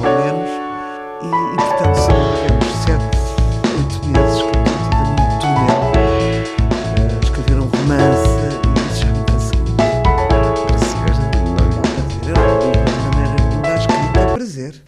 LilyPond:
<<
  \new Staff \with { instrumentName = "Grand piano" } { \time 4/4 \key a \major \tempo 4 = 117 << { r2 r8 b''8 <d'' a'' b''>16 <cis'' a''>16 <a' fis''>16 <fis' d''>16~ | <fis' d''>16 r2. r8. | r4. a''8 gis''8 fis''16 b''16 <cis'' e'' a''>16 <gis' e''>16 e''8 | r1 |
r2. <gis' e''>8 <a' fis'' b''>16 <cis'' a''>16~ | <cis'' a''>16 r2. r8. | r2 r8 e''8 a''4 | } \\ { <d' fis' a' cis''>1 | <e' gis' a' cis''>1 | <e' gis' a' cis''>2.~ <e' gis' a' cis''>8 <e' fis' a' cis''>8~ | <e' fis' a' cis''>2.~ <e' fis' a' cis''>8 <e' fis' a' cis''>8~ |
<e' fis' a' cis''>2.~ <e' fis' a' cis''>8 r8 | <e' gis' a' cis''>1 | <e' gis' a' c'' cis''>2.~ <e' gis' a' c'' cis''>8 <e' fis' a' cis''>8 | } >> }
  \new Staff \with { instrumentName = "Fingered electric bass" } { \clef bass \time 4/4 \key a \major r1 | a,,8 r16 a,16 r16 a,,16 a,8 r8 a,,8 r16 cis,16 fis,,16 e,,16 | a,,8 r16 a,16 r16 a,,16 a,8 a,8 r16 a,,16 r16 b,,16 a,,16 e,,16 | a,,8 r16 a,16 r16 a,,16 a,8 r8 a,,8 r16 cis,16 fis,,16 e,,16 |
a,,8 r16 a,16 r16 a,,16 a,8 a,8 r16 a,,8 b,,16 e,,8 | a,,8 r16 a,16 r16 a,,16 a,8 r8 a,,8 r16 cis,16 fis,,16 e,,16 | a,,8 r16 a,16 r16 a,,16 a,8 a,8 r16 a,,16 r16 b,,16 a,,16 e,,16 | }
  \new DrumStaff \with { instrumentName = "Drums" } \drummode { \time 4/4 r4 r4 r4 sn8 toml16 tomfh16 | <cymc bd>16 hh16 hh16 <hh bd>16 <sn tamb>16 hh16 <hh bd>16 hh16 <hh bd>16 hh16 <hh bd>16 hh16 <sn tamb>16 hh16 hh16 hh16 | <hh bd>16 hh16 hh16 <hh bd>16 <sn tamb>16 hh16 <hh bd>16 hh16 <hh bd>16 hh16 hh16 hh16 <sn tamb>16 hh16 <cymc bd>16 hh16 | hh16 hh16 hh16 <hh bd>16 <sn tamb>16 hh16 <hh bd>16 hh16 <hh bd>16 hh16 <hh bd>16 hh16 <sn tamb>16 hh16 hh16 hh16 |
<hh bd>16 hh16 hh16 <hh bd>16 <sn tamb>16 hh16 <hh bd>16 hh16 <hh bd>16 hh16 <hh bd>16 hh16 <sn tamb>16 hh16 <hh bd>16 hh16 | <hh bd>16 hh16 hh16 <hh bd>16 <sn tamb>16 hh16 <hh bd>16 hh16 <hh bd>16 hh16 <hh bd>16 hh16 <sn tamb>16 hh16 hh16 hh16 | <hh bd>16 hh16 hh16 <hh bd>16 <sn tamb>16 hh16 <hh bd>16 hh16 <hh bd>16 hh16 hh16 hh16 <sn tamb>16 hh16 <hh bd>16 hh16 | }
>>